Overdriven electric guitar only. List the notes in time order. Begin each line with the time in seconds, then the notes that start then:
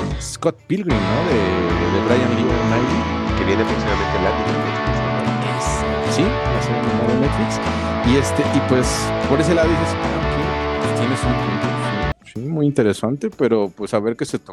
0.00 G2 D3
0.91 A2 E3 A3 C#4 E4
1.69 A2 E3 A3 C#4 E4
2.49 A2 E3 A3 C#4 E4
3.28 A2 E3 A3 C#4 E4
3.87 D3 A3 D4 F#4
4.65 D3 A3 D4 F#4
5.44 D3 A3 D4 F#4
6.23 D3 A3 D4 F#4
7.23 A2 E3 A3 C#4 E4
8.01 A2 E3 A3 C#4 E4
8.82 A2 E3 A3 C#4 E4
9.63 A2 E3 A3 C#4 E4
10.21 D3 A3 D4 F#4
11.03 D3 A3 D4 F#4
11.82 D3 A3 D4 F#4